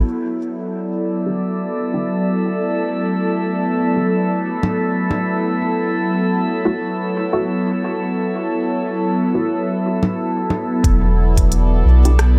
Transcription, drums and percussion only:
4.63 low conga medium
5.11 low conga medium
10.03 low conga medium
10.50 low conga medium
10.84 kick loud
10.84 closed hi-hat soft
11.37 kick loud
11.37 closed hi-hat medium
11.52 closed hi-hat soft
12.05 closed hi-hat medium
12.19 cross-stick medium
12.19 closed hi-hat soft

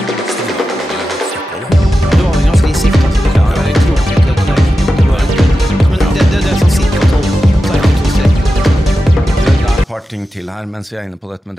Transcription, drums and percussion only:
0.09 snare loud
0.09 closed hi-hat medium
0.09 high bongo soft
0.19 snare medium
0.19 closed hi-hat soft
0.29 snare medium
0.29 open hi-hat loud
0.39 snare medium
0.39 closed hi-hat medium
0.49 snare loud
0.49 closed hi-hat medium
0.60 snare medium
0.60 closed hi-hat soft
0.60 high bongo medium
0.70 snare loud
0.70 open hi-hat loud
0.80 snare medium
0.80 closed hi-hat medium
0.90 snare loud
0.90 closed hi-hat soft
1.00 snare medium
1.00 closed hi-hat soft
1.11 snare loud
1.11 open hi-hat loud
1.21 snare loud
1.21 closed hi-hat medium
1.21 high bongo soft
1.72 kick loud
1.72 closed hi-hat medium
1.72 crash loud
1.82 closed hi-hat soft
1.92 open hi-hat loud
2.02 closed hi-hat medium
2.13 kick loud
2.13 snare loud
2.13 closed hi-hat medium
2.13 high bongo soft
2.23 closed hi-hat soft
2.33 open hi-hat loud
2.43 closed hi-hat medium
2.54 kick loud
2.54 closed hi-hat medium
2.64 closed hi-hat soft
2.64 high bongo medium
2.74 open hi-hat loud
2.84 closed hi-hat medium
2.94 kick loud
2.94 snare loud
2.94 closed hi-hat medium
3.05 closed hi-hat soft
3.15 open hi-hat loud
3.25 closed hi-hat medium
3.25 high bongo soft
3.35 kick loud
3.35 closed hi-hat medium
3.45 closed hi-hat soft
3.56 open hi-hat loud
3.66 closed hi-hat medium
3.76 kick loud
3.76 snare loud
3.76 closed hi-hat medium
3.76 high bongo medium
3.86 closed hi-hat soft
3.96 open hi-hat loud
4.07 closed hi-hat medium
4.17 kick loud
4.17 closed hi-hat medium
4.27 closed hi-hat soft
4.37 open hi-hat loud
4.37 high bongo soft
4.47 closed hi-hat medium
4.58 kick loud
4.58 snare loud
4.58 closed hi-hat medium
4.68 closed hi-hat soft
4.78 open hi-hat loud
4.88 closed hi-hat medium
4.88 high bongo medium
4.98 kick loud
4.98 closed hi-hat medium
5.09 closed hi-hat soft
5.19 open hi-hat loud
5.29 closed hi-hat medium
5.39 kick loud
5.39 snare loud
5.39 closed hi-hat medium
5.49 closed hi-hat soft
5.49 high bongo soft
5.60 open hi-hat loud
5.80 kick loud
5.80 closed hi-hat medium
5.90 closed hi-hat soft
6.00 open hi-hat loud
6.00 high bongo medium
6.11 closed hi-hat medium
6.21 kick loud
6.21 snare loud
6.21 closed hi-hat medium
6.31 closed hi-hat soft
6.41 open hi-hat loud
6.51 closed hi-hat medium
6.62 kick loud
6.62 closed hi-hat medium
6.62 high bongo soft
6.72 closed hi-hat soft
6.82 open hi-hat loud
6.92 closed hi-hat medium
7.02 kick loud
7.02 snare loud
7.02 closed hi-hat medium
7.13 closed hi-hat soft
7.13 high bongo medium
7.23 open hi-hat loud
7.33 closed hi-hat medium
7.43 kick loud
7.43 closed hi-hat medium
7.53 closed hi-hat soft
7.64 open hi-hat loud
7.74 closed hi-hat medium
7.74 high bongo soft
7.84 kick loud
7.84 snare loud
7.84 closed hi-hat soft
7.94 closed hi-hat soft
8.05 open hi-hat loud
8.15 closed hi-hat medium
8.25 kick loud
8.25 closed hi-hat medium
8.35 closed hi-hat soft
8.45 open hi-hat loud
8.56 closed hi-hat medium
8.66 kick loud
8.66 snare loud
8.66 closed hi-hat medium
8.66 high bongo soft
8.76 closed hi-hat soft
8.86 open hi-hat loud
8.96 closed hi-hat medium
9.07 kick loud
9.07 closed hi-hat medium
9.17 closed hi-hat soft
9.17 high bongo medium
9.27 open hi-hat loud
9.37 closed hi-hat medium
9.47 kick loud
9.47 snare loud
9.47 closed hi-hat medium
9.58 closed hi-hat soft
9.68 open hi-hat loud
9.78 high bongo soft

